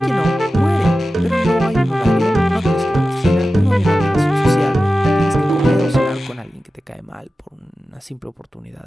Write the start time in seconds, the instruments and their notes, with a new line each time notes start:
Already playing: cello C3
0.09 trumpet G4
0.24 upright piano E4 G4 C5, high conga, short guiro
0.39 trumpet A4, short guiro
0.54 cello G2, trumpet G4, cowbell, low conga, long guiro
0.84 cello E3, upright piano E4 G4 C5, high conga, low conga, short guiro
1.00 short guiro
1.15 cello F2, cowbell, long guiro
1.31 trumpet C5
1.44 upright piano F4 A4 C5, trumpet A4, high conga, short guiro
1.60 trumpet G4, high conga, short guiro
1.75 cello C3, trumpet F4, cowbell, low conga, long guiro
1.90 trumpet G4
2.05 cello A2, upright piano F4 A4 C5, trumpet G4, high conga, low conga, short guiro
2.20 trumpet A4, short guiro
2.34 cello F2, trumpet G4, cowbell, low conga, long guiro
2.50 trumpet G4
2.64 upright piano F4 A4 C5, trumpet G4, high conga, short guiro
2.79 short guiro
2.94 cello C3, cowbell, low conga, long guiro
3.24 cello F2, upright piano F4 A4 C5, high conga, low conga, short guiro
3.39 short guiro
3.54 cello G2, cowbell, low conga, long guiro
3.71 trumpet B4
3.84 upright piano D4 G4 B4, trumpet A4, high conga, short guiro
4.00 trumpet G4, high conga, short guiro
4.15 cello D3, trumpet F4, cowbell, low conga, long guiro
4.31 trumpet G4
4.44 cello B2, upright piano D4 G4 B4, high conga, low conga, short guiro
4.59 short guiro
4.75 cello G2, trumpet G4, cowbell, low conga, long guiro
5.04 upright piano D4 G4 D5, high conga, short guiro
5.19 high conga, short guiro
5.34 cello D3, cowbell, low conga, long guiro
5.49 high timbale
5.59 high timbale
5.64 cello B2, upright piano D4 G4 B4, high conga, low conga, short guiro
5.69 low timbale
5.79 low timbale, short guiro
5.94 cello C3, upright piano E4 G4 C5, trumpet C5, low conga, low timbale, long guiro